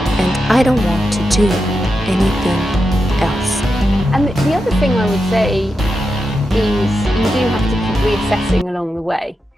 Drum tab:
CC |x---------------|----------------|----------------|
HH |----o---o---o---|o---o---o---o---|o---o---o---o---|
SD |--------o-------|---o----o-------|--------o-------|
BD |o---o--o--o-o--o|oo--oo----o-----|o---o--o--o-o--o|